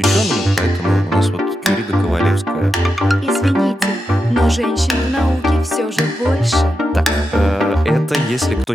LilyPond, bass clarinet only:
\new Staff \with { instrumentName = "Bass clarinet" } { \clef bass \time 4/4 \key g \minor \tempo 4 = 111 g,8 r16 g,16 f,8 g,8 g,8 r8 g16 r16 g,16 d,16 | g,8 r16 g,16 f,8 g,8 r16 g,16 g8 g16 r16 g,16 bes,16 | ees,8 r16 ees,16 d,8 ees,8 ees,8 r8 ees16 r16 f,16 bes,16 | ees,8 r16 ees,16 d,8 ees,8 r16 ees,16 ees8 ees16 r16 f,16 c,16 | }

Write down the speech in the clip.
учеными, поэтому у нас вот Кюрида Ковалевская. Извините, но женщин в науке все же больше. Так, э, это, если кто